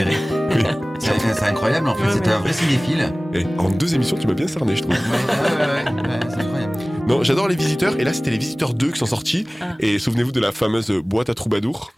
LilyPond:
<<
  \new Staff \with { instrumentName = "Flugelhorn" } { \time 4/4 \key ees \major \tempo 4 = 124 r8 ees''8 d''8 ces''8 c''8 ees''8 d''8 c''8 | ces''8 aes'8 f'8 d'8 ees'4 r4 | r2. g'8 c''16 bes'16 | ces''16 bes'16 d''16 f''16 ees''8 bes'16 g'16 aes'16 f'16 r4. |
r1 | r1 | }
  \new Staff \with { instrumentName = "Nylon-string guitar" } { \time 4/4 \key ees \major << { <bes c' g'>8 <bes c' g'>4. <bes c' g'>8 r8 <bes c' g'>8 r8 | <f ces' ees'>4. <f ces' ees'>4. <f ces' ees'>8 r8 | <bes c' g'>4 r8 <bes c' g'>4. <bes c' g'>4 | <f ces' ees'>4 <f ces' ees'>4. <f ces' ees'>4 <bes c' g'>8~ |
<bes c' g'>4 r2. | r1 | } \\ { ees2 bes,2 | aes,2 ees2 | ees2 bes,2 | aes,2 ees2 |
<ees bes c' g'>1~ | <ees bes c' g'>1 | } >> }
>>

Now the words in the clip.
préféré. Oui. C'est c'est incroyable, en fait, Ouais, mais- un vrai cinéphile. Et en deux émissions, tu m'as bien cerné, je trouve. Ouais, ouais, ouais, ouais, ouais, c'est incroyable. non, j'adore les visiteurs. Et là, c'était les visiteurs 2 qui sont sortis. Ah. Et souvenez-vous de la fameuse boîte à troubadour.